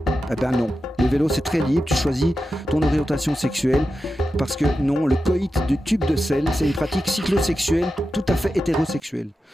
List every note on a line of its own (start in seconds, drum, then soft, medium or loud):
0.06 bombo rim medium
0.06 bombo low medium
0.06 cowbell medium
0.06 djembe slap soft
0.06 djembe tone medium
0.06 high conga soft
0.06 djembe bass medium
0.06 low conga medium
0.06 shekere medium
0.23 djembe slap medium
0.23 high conga medium
0.37 bombo rim soft
0.37 djembe slap medium
0.37 djembe tone medium
0.37 high conga soft
0.52 bombo rim medium
0.52 cowbell medium
0.52 djembe slap medium
0.52 high conga soft
0.52 shekere medium
0.68 high conga medium
0.68 djembe tone medium
0.84 bombo rim soft
0.84 cowbell soft
0.84 djembe slap soft
0.84 djembe tone medium
0.84 high conga soft
0.99 bombo rim medium
0.99 bombo low medium
0.99 low conga medium
0.99 djembe bass medium
0.99 shekere medium
1.14 high conga medium
1.30 cowbell medium
1.30 djembe slap soft
1.30 djembe tone medium
1.45 bombo rim medium
1.45 djembe slap medium
1.45 shekere soft
1.60 cowbell soft
1.60 djembe slap medium
1.60 high conga medium
1.60 shekere soft
1.76 bombo rim soft
1.76 djembe tone medium
1.91 bombo rim loud
1.91 bombo low loud
1.91 cowbell medium
1.91 djembe slap medium
1.91 low conga medium
1.91 djembe bass medium
1.91 shekere soft
2.06 djembe slap medium
2.06 high conga soft
2.21 djembe tone medium
2.21 djembe tone loud
2.37 bombo rim medium
2.37 cowbell soft
2.37 djembe slap medium
2.37 shekere soft
2.52 djembe slap medium
2.52 djembe slap soft
2.52 high conga medium
2.67 bombo rim soft
2.67 cowbell medium
2.67 high conga soft
2.67 djembe tone loud
2.67 djembe tone medium
2.67 shekere soft
2.82 bombo rim medium
2.82 bombo low medium
2.82 djembe slap medium
2.82 low conga medium
2.82 djembe bass medium
2.82 shekere medium
2.97 djembe slap medium
2.97 high conga medium
3.13 bombo rim soft
3.13 cowbell soft
3.13 djembe tone medium
3.28 bombo rim medium
3.28 djembe slap medium
3.28 shekere soft
3.43 cowbell soft
3.43 djembe slap soft
3.43 high conga medium
3.43 shekere soft
3.58 djembe tone medium
3.73 bombo rim medium
3.73 bombo low medium
3.73 cowbell medium
3.73 djembe slap medium
3.73 djembe bass medium
3.73 low conga medium
3.73 shekere medium
3.88 high conga medium
4.04 djembe tone medium
4.19 bombo rim medium
4.19 cowbell soft
4.19 djembe slap medium
4.19 djembe bass medium
4.19 shekere soft
4.34 djembe slap soft
4.34 high conga medium
4.34 djembe bass medium
4.49 bombo rim soft
4.49 cowbell medium
4.49 djembe tone medium
4.49 high conga soft
4.49 shekere soft
4.64 bombo rim medium
4.64 bombo low medium
4.64 djembe slap medium
4.64 low conga medium
4.64 djembe bass medium
4.64 shekere medium
4.80 high conga medium
4.95 bombo rim soft
4.95 cowbell medium
5.10 bombo rim medium
5.10 djembe slap medium
5.10 djembe bass medium
5.10 shekere soft
5.25 cowbell soft
5.25 djembe slap soft
5.25 high conga medium
5.25 djembe bass medium
5.25 shekere soft
5.41 djembe tone medium
5.55 bombo rim medium
5.55 bombo low medium
5.55 cowbell medium
5.55 djembe slap medium
5.55 low conga medium
5.55 djembe bass medium
5.55 shekere medium
5.71 high conga medium
5.87 djembe tone medium
6.01 bombo rim medium
6.01 cowbell soft
6.01 djembe slap medium
6.01 djembe bass medium
6.01 shekere soft
6.17 djembe slap soft
6.17 high conga medium
6.17 djembe bass medium
6.31 bombo rim soft
6.31 cowbell medium
6.31 djembe tone medium
6.31 high conga soft
6.31 shekere soft
6.46 bombo rim medium
6.46 bombo low medium
6.46 djembe slap medium
6.46 low conga medium
6.46 djembe bass medium
6.46 shekere medium
6.62 djembe tone medium
6.62 high conga medium
6.77 bombo rim soft
6.77 cowbell medium
6.77 djembe tone medium
6.92 bombo rim medium
6.92 djembe slap medium
6.92 djembe tone medium
6.92 shekere soft
7.07 cowbell medium
7.07 djembe slap soft
7.07 high conga medium
7.07 shekere soft
7.23 djembe slap medium
7.23 djembe tone medium
7.37 bombo rim loud
7.37 bombo low medium
7.37 cowbell medium
7.37 high conga soft
7.37 djembe tone medium
7.37 low conga medium
7.37 djembe bass medium
7.37 shekere medium
7.53 bombo rim soft
7.53 djembe slap soft
7.53 high conga medium
7.68 bombo rim soft
7.68 djembe tone medium
7.68 djembe tone loud
7.82 bombo rim medium
7.82 cowbell soft
7.82 djembe slap medium
7.82 high conga soft
7.82 shekere soft
7.98 bombo rim soft
7.98 high conga medium
7.98 djembe tone medium
8.14 cowbell medium
8.14 djembe tone medium
8.28 bombo rim medium
8.28 bombo low medium
8.28 high conga soft
8.28 djembe tone medium
8.28 djembe bass medium
8.28 low conga medium
8.28 shekere medium
8.43 high conga medium
8.43 djembe tone medium
8.43 shekere soft
8.59 bombo rim soft
8.59 cowbell medium
8.59 high conga soft
8.59 djembe tone medium
8.73 bombo rim medium
8.73 djembe slap loud
8.73 djembe slap medium
8.73 high conga soft
8.73 shekere soft
8.89 cowbell soft
8.89 high conga medium
8.89 shekere soft